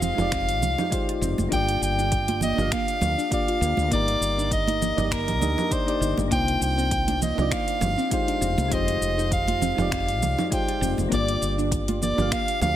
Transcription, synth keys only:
0.00 0.15 G#3 loud
0.00 0.17 D#4 medium
0.00 0.18 F4 medium
0.00 0.20 G4 medium
0.00 0.94 C5 loud
0.15 0.87 G#3 medium
0.15 0.88 D#4 medium
0.15 0.88 F4 medium
0.20 0.89 G4 medium
0.20 0.90 D5 medium
0.90 1.48 G#3 medium
0.90 1.48 D#4 medium
0.90 1.49 F4 medium
0.90 1.49 G4 medium
0.90 1.49 C5 loud
1.49 2.53 A#3 medium
1.49 2.54 D4 medium
1.49 2.54 F4 medium
1.54 2.55 G4 medium
1.54 2.56 D5 loud
2.55 3.27 A#3 medium
2.55 3.28 D4 medium
2.55 3.28 F4 medium
2.60 3.29 G4 medium
2.60 3.30 F5 medium
3.30 3.87 A#3 medium
3.30 3.88 D4 medium
3.30 3.88 F4 medium
3.30 3.89 G4 medium
3.30 3.89 D5 loud
3.88 4.93 A#3 medium
3.88 4.94 D#4 medium
3.93 4.95 G4 medium
3.93 4.96 A#4 loud
4.96 5.38 A#3 medium
4.96 5.39 D#4 medium
4.96 5.39 G4 medium
4.96 5.38 D5 medium
4.96 5.40 D#5 medium
5.39 5.54 A#3 medium
5.39 5.54 D4 medium
5.39 5.55 D#4 medium
5.39 5.55 G4 medium
5.39 5.56 D#5 loud
5.69 5.83 A#3 medium
5.69 5.83 D4 medium
5.69 5.84 D#4 medium
5.69 5.84 G4 medium
5.69 5.85 D5 medium
5.86 6.27 A#3 medium
5.86 6.28 D4 medium
5.86 6.28 D#4 medium
5.86 6.29 G4 medium
5.86 6.29 D5 loud
6.28 7.32 A#3 loud
6.28 7.33 D4 medium
6.28 7.34 D#4 medium
6.33 7.35 F4 medium
6.33 7.36 C5 loud
7.35 8.07 A#3 medium
7.35 8.07 D4 medium
7.35 8.08 D#4 medium
7.40 8.09 F4 medium
7.40 8.10 D5 medium
8.10 8.67 G#3 medium
8.10 8.68 D#4 medium
8.10 8.69 F4 medium
8.10 8.69 G4 medium
8.10 8.69 C5 loud
8.68 9.72 G#3 loud
8.68 9.73 D#4 medium
8.68 9.74 F4 medium
8.73 9.75 G4 medium
8.73 9.76 C5 loud
9.75 10.47 G#3 medium
9.75 10.48 D#4 medium
9.75 10.48 F4 medium
9.80 10.49 G4 medium
9.80 10.50 D5 medium
10.50 11.08 G#3 loud
10.50 11.08 D#4 medium
10.50 11.08 F4 medium
10.50 11.09 G4 medium
10.50 11.09 C5 loud
11.09 12.13 A#3 loud
11.09 12.13 D4 medium
11.09 12.14 F4 loud
11.14 12.15 G4 medium
11.14 12.16 D5 loud
12.15 12.75 A#3 medium
12.15 12.75 D4 medium
12.15 12.75 F4 medium
12.20 12.75 G4 medium
12.20 12.75 F5 medium

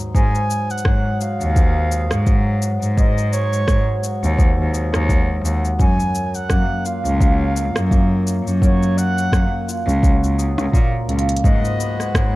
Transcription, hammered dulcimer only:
0.00 0.13 G#2 medium
0.00 0.85 F#3 medium
0.00 3.40 D#4 medium
0.00 0.15 G#4 medium
0.15 1.55 G#2 medium
0.15 1.91 G#4 medium
0.86 2.27 F#3 medium
1.21 2.62 F#4 medium
1.56 2.96 G#2 medium
1.92 2.98 G#4 medium
2.27 3.67 F#3 medium
2.63 4.02 F#4 medium
2.98 4.36 G#2 medium
2.98 4.73 G#4 medium
3.68 5.08 F#3 medium
4.03 5.44 F#4 medium
4.38 5.84 G#2 medium
4.73 7.76 G#4 medium
5.09 5.78 F#3 medium
5.44 10.97 F#4 medium
5.79 7.20 F#3 medium
5.79 7.55 A#4 medium
6.50 7.91 A#3 medium
6.85 8.67 F4 medium
7.20 8.61 F#3 medium
7.55 8.62 A#4 medium
7.91 9.32 A#3 medium
8.61 10.02 F#3 medium
8.61 10.58 A#4 medium
9.33 10.73 A#3 medium
9.68 11.09 F4 medium
10.03 12.14 F#3 medium
10.38 11.44 G#4 medium
10.58 11.85 A#4 medium
10.74 11.85 A#3 medium
11.09 12.20 F4 medium
11.44 12.35 G#2 medium
11.44 12.35 G#4 medium
11.79 12.35 B3 medium
12.14 12.35 F#3 medium

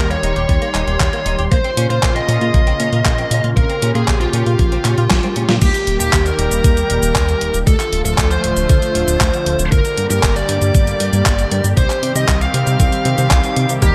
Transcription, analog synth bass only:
0.00 0.17 D#2 medium
0.23 0.33 D#1 medium
0.36 0.46 D#1 medium
0.49 0.59 D#2 loud
0.75 0.84 D#1 medium
0.87 0.97 D#1 medium
1.00 1.10 D#2 medium
1.26 1.36 D#1 medium
1.39 1.48 D#1 loud
1.52 1.61 A#1 loud
1.77 1.87 A#2 medium
1.90 2.00 A#2 medium
2.03 2.22 A#1 medium
2.28 2.38 A#2 medium
2.41 2.51 A#2 medium
2.54 2.74 A#1 medium
2.80 2.89 A#2 medium
2.93 3.02 A#2 medium
3.06 3.25 A#1 loud
3.31 3.41 A#2 medium
3.44 3.54 A#2 medium
3.57 3.66 A#1 loud
3.82 3.92 A#2 medium
3.95 4.05 A#2 medium
4.08 4.27 A#1 medium
4.33 4.43 A#2 medium
4.46 4.56 A#2 medium
4.59 4.79 A#1 loud
4.85 4.95 A#2 medium
4.98 5.07 A#2 medium
5.11 5.20 A#1 loud
5.36 5.46 A#2 medium
5.49 5.59 A#2 loud
5.62 5.71 D#2 loud
5.87 5.97 D#1 medium
6.00 6.10 D#1 medium
6.13 6.32 D#2 medium
6.39 6.48 D#1 loud
6.52 6.61 D#1 medium
6.64 6.84 D#2 medium
6.90 7.00 D#1 medium
7.03 7.13 D#1 medium
7.16 7.35 D#2 loud
7.41 7.51 D#1 medium
7.54 7.64 D#1 medium
7.67 7.77 D2 loud
7.93 8.02 D1 medium
8.05 8.15 D1 medium
8.18 8.38 D2 medium
8.44 8.54 D1 medium
8.57 8.66 D1 medium
8.70 8.79 D2 loud
8.95 9.05 D1 medium
9.08 9.18 D1 medium
9.21 9.31 D2 medium
9.46 9.56 D1 medium
9.59 9.69 D1 loud
9.72 9.82 G1 loud
9.98 10.07 G2 medium
10.10 10.20 G2 medium
10.23 10.43 G1 medium
10.49 10.59 G2 loud
10.62 10.71 G2 medium
10.75 10.94 G1 loud
11.00 11.10 G2 medium
11.13 11.23 G2 medium
11.26 11.45 G1 loud
11.52 11.61 G2 medium
11.64 11.74 G2 medium
11.77 11.87 C2 loud
12.03 12.13 C3 medium
12.16 12.25 C3 medium
12.29 12.48 C2 medium
12.54 12.64 C3 medium
12.67 12.77 C3 medium
12.80 12.89 C2 loud
13.05 13.15 C3 medium
13.18 13.28 C3 medium
13.31 13.41 C2 medium
13.57 13.66 C3 medium
13.70 13.79 C3 medium
13.82 13.92 D#2 loud

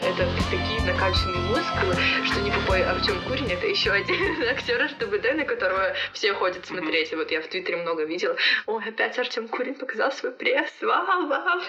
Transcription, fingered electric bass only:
0.21 0.67 F1 medium
0.79 1.25 F1 medium
1.35 1.51 F1 medium
1.74 2.05 F1 medium
2.32 2.63 D1 medium
2.70 3.16 C1 loud
3.27 3.58 F1 medium
3.85 4.31 A#1 medium
4.42 4.73 C1 medium
5.00 5.46 C1 medium
5.58 5.73 D1 medium
5.77 6.08 G1 medium
6.33 6.80 G1 medium
6.92 7.38 G1 medium
7.50 7.65 G1 medium
7.88 8.19 G1 medium
8.45 8.63 F1 medium
8.64 8.81 G1 medium

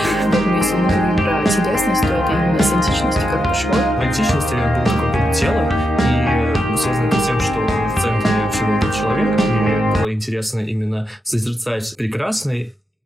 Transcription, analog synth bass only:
0.04 0.29 G#1 medium
0.32 0.57 G#1 medium
0.61 0.86 G#1 medium
0.89 1.14 G#1 loud
1.18 1.43 G#1 loud
1.46 1.71 G#1 loud
1.75 1.99 G#1 medium
2.03 2.28 C#2 loud
2.31 2.56 C#2 medium
2.60 2.84 C#2 loud
2.88 3.13 C#2 medium
3.16 3.41 C#2 loud
3.45 3.69 C#2 loud
3.73 3.97 C#2 medium
4.01 4.26 C#2 medium
4.29 4.54 D#2 loud
4.57 4.82 D#2 medium
4.86 5.11 D#2 medium
5.14 5.39 D#2 medium
5.42 5.67 D#2 loud
5.71 5.95 D#2 medium
5.99 6.24 D#2 loud
6.27 6.57 D#2 medium
6.55 6.80 G#1 medium
6.84 7.09 G#1 medium
7.12 7.37 G#1 medium
7.40 7.65 G#1 medium
7.68 7.93 G#1 loud
7.97 8.22 G#1 medium
8.25 8.50 G#1 medium
8.54 8.79 G#1 medium
8.82 9.07 G#1 loud
9.10 9.35 G#1 medium
9.38 9.63 G#1 medium
9.67 9.92 G#1 medium
9.95 10.05 G#1 loud

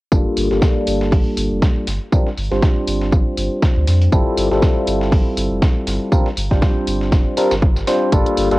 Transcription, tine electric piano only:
0.12 0.48 G3 medium
0.12 0.48 A#3 medium
0.12 0.48 D4 medium
0.12 0.48 F4 medium
0.12 0.48 A4 loud
0.51 1.86 G3 medium
0.51 1.86 A#3 medium
0.51 1.86 D4 medium
0.51 1.86 F4 medium
0.51 1.86 A4 medium
2.12 2.28 G3 medium
2.12 2.28 C4 medium
2.12 2.28 D4 medium
2.12 2.28 F4 medium
2.12 2.28 A#4 medium
2.51 4.09 G3 medium
2.51 4.10 C4 medium
2.51 4.10 D4 medium
2.51 4.10 F4 medium
2.51 4.10 C5 medium
4.12 4.48 G3 medium
4.12 4.48 C4 medium
4.12 4.48 E4 medium
4.12 4.48 F4 medium
4.12 4.48 A4 loud
4.51 6.09 G3 medium
4.51 6.09 C4 medium
4.51 6.10 E4 medium
4.51 6.10 F4 medium
4.51 6.10 A4 medium
6.12 6.28 G3 medium
6.12 6.28 C4 medium
6.12 6.28 D4 medium
6.12 6.28 F4 medium
6.12 6.28 A#4 medium
6.51 7.35 G3 medium
6.51 7.35 C4 medium
6.51 7.35 D4 medium
6.51 7.35 F4 medium
6.51 7.35 C5 medium
7.37 7.53 G3 medium
7.37 7.53 C4 medium
7.37 7.53 D4 medium
7.37 7.53 F4 medium
7.37 7.53 A#4 loud
7.87 8.09 G3 medium
7.87 8.10 C4 medium
7.87 8.10 D4 medium
7.87 8.10 F4 medium
7.87 8.10 C5 medium
8.12 8.48 G3 loud
8.12 8.48 A#3 medium
8.12 8.48 D4 medium
8.12 8.48 F4 medium
8.12 8.48 A4 loud
8.51 8.59 G3 medium
8.51 8.59 A#3 medium
8.51 8.59 D4 medium
8.51 8.59 F4 medium
8.51 8.59 A4 medium

